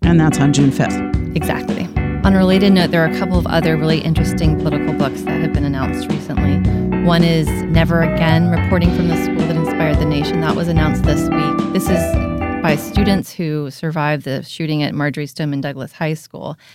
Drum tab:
CC |----------------|----------------|----------------|----------------|
HH |x---x---x---x---|x---x---x---x---|x---x---x---x---|x---x-----------|
SD |----o-------o---|---ooo------o---|-o-ooo------o---|----o---o-------|
T1 |----------------|----------------|----------------|----------oo----|
T2 |----------------|----------------|----------------|------------o---|
FT |----------------|----------------|----------------|--------------oo|
BD |o-------o-----o-|o-------o-----o-|o-------o-----o-|o-----o-o-------|

CC |x---------------|----------------|
HH |----x---x---x---|x---x---x---x---|
SD |----o-------o---|----o-------o---|
T1 |----------------|----------------|
T2 |----------------|----------------|
FT |----------------|----------------|
BD |o-------o-----o-|o-------o-----o-|